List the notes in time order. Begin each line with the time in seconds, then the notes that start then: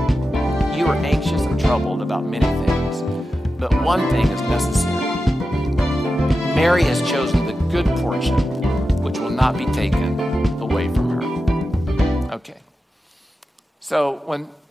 Already playing: C3 E3 G3 B3 D4 E4
0.08 C2, muted clean electric guitar stroke, kick, snare
0.22 muted clean electric guitar stroke, closed hi-hat
0.34 C2 C3 F3 A3 D4 F4 G4 B4 G5, open hi-hat, low conga
0.48 muted clean electric guitar stroke, closed hi-hat, high conga
0.60 kick, closed hi-hat, low conga
0.74 muted clean electric guitar stroke, closed hi-hat, muted conga
0.85 D2 A3 D4 G4 A4, open hi-hat
0.99 muted clean electric guitar stroke, closed hi-hat, high conga
1.12 muted clean electric guitar stroke, kick, snare, muted conga
1.26 E2 D4 G4 B4, closed hi-hat, high conga
1.37 C2 D4 G4 B4, open hi-hat, high conga, low conga
1.51 C#2, muted clean electric guitar stroke, closed hi-hat, high conga
1.63 D2 D3 A3 C4 F4 F5, kick, snare, crash
2.41 E1 E3 G3 B3 D4 E4 G4 E5, kick, snare
2.66 E1 E3 B3 D4 E4 G4 E5, kick, snare, crash
3.07 mid tom
3.19 D3 F3 C4 F4
3.33 floor tom
3.45 floor tom
3.59 floor tom
3.70 C2 C3 G3 B3 D4 E4 B4 D5, kick, closed hi-hat
3.85 muted clean electric guitar stroke, closed hi-hat
3.96 C3 B3 D4 D#4 E4 C5 D5 E5, open hi-hat
4.04 E4
4.10 C2 D4 E4 B4 D5, closed hi-hat
4.23 F4 F5, muted clean electric guitar stroke, kick, snare, muted conga
4.37 muted clean electric guitar stroke, closed hi-hat
4.48 C2 D3 A3 C4 D4 F4 G4 B4, open hi-hat, low conga
4.62 muted clean electric guitar stroke, closed hi-hat, high conga
4.75 F2 F4 F5, kick, closed hi-hat, muted conga, low conga
4.89 muted clean electric guitar stroke, closed hi-hat, muted conga
5.01 D4 G4 A4, open hi-hat
5.15 muted clean electric guitar stroke, closed hi-hat, high conga
5.26 C3, muted clean electric guitar stroke, kick, snare, muted conga
5.40 D4 G4 B4, closed hi-hat, muted conga, high conga
5.52 D2 D4 G4 B4, open hi-hat, high conga, low conga
5.66 C#2, muted clean electric guitar stroke, closed hi-hat, high conga
5.78 D2 D3 F3 A3 C4 D4 F4 B4 D5, kick, closed hi-hat, muted conga
5.91 muted clean electric guitar stroke, closed hi-hat, muted conga
6.04 D3 A3 C4 F4 A4, open hi-hat
6.18 D2 C4 F4 A4 C5, closed hi-hat
6.30 E4 E5, muted clean electric guitar stroke, kick, snare, muted conga
6.43 muted clean electric guitar stroke, closed hi-hat, muted conga
6.55 E2 E3 G3 B3 D4 E4 F4 G4 B4, open hi-hat, low conga
6.63 G4
6.70 muted clean electric guitar stroke, closed hi-hat, high conga
6.82 B2 D4 D5, kick, closed hi-hat, low conga
6.95 muted clean electric guitar stroke, closed hi-hat
7.08 D4 G4 B4, open hi-hat
7.22 muted clean electric guitar stroke, closed hi-hat, high conga
7.34 E3 D4 G4 B4, kick, snare, muted conga
7.47 muted clean electric guitar stroke, closed hi-hat, high conga
7.59 E2, muted clean electric guitar stroke, open hi-hat, high conga, low conga
7.73 B1 D4 G4 D5, closed hi-hat, high conga
7.85 C2 C3 B3 D4 E4 B4, kick, closed hi-hat, muted conga
7.99 muted clean electric guitar stroke, closed hi-hat, muted conga
8.11 C3 B3 D4 E4 C5, open hi-hat
8.25 C2 D4 E4 B4, closed hi-hat
8.37 muted clean electric guitar stroke, kick, snare
8.51 muted clean electric guitar stroke, closed hi-hat, muted conga
8.62 C2 C3 F3 G#3 A3 D4 F4 G4 B4, open hi-hat, low conga
8.69 A3
8.77 muted clean electric guitar stroke, closed hi-hat, high conga
8.89 F2, kick, closed hi-hat, muted conga, low conga
9.02 muted clean electric guitar stroke, closed hi-hat
9.14 D4 G4 A4, open hi-hat
9.28 muted clean electric guitar stroke, closed hi-hat, high conga
9.40 C3, muted clean electric guitar stroke, kick, snare, muted conga
9.54 D4 G4 B4, closed hi-hat, muted conga, high conga
9.66 D2 D4 G4 B4, open hi-hat, high conga, low conga
9.80 C#2, muted clean electric guitar stroke, closed hi-hat, high conga
9.92 D2 D3 A3 C4 F4 B4, kick, closed hi-hat
10.06 muted clean electric guitar stroke, closed hi-hat, muted conga
10.18 D3 A3 C4 F4 A4, open hi-hat
10.33 D2 C4 F4 A4, closed hi-hat
10.44 muted clean electric guitar stroke, kick, snare, muted conga
10.58 muted clean electric guitar stroke, closed hi-hat
10.69 E2 D3 E3 G3 B3 D4 E4 G4 B4, open hi-hat
10.84 muted clean electric guitar stroke, closed hi-hat, high conga
10.96 B2, muted clean electric guitar stroke, kick, closed hi-hat, low conga
11.10 muted clean electric guitar stroke, closed hi-hat
11.21 D4 G4 B4, open hi-hat
11.35 muted clean electric guitar stroke, closed hi-hat, high conga
11.47 E3 D4 G4 B4, kick, high tom, muted conga
11.61 muted clean electric guitar stroke, muted conga, high conga
11.73 E2, muted clean electric guitar stroke, mid tom, high conga, low conga
11.87 B1 D4 G4 D5, floor tom, high conga
11.99 C2 C3 E3 G3 B3 D4 E4 G4 B4 D5, kick, crash, high conga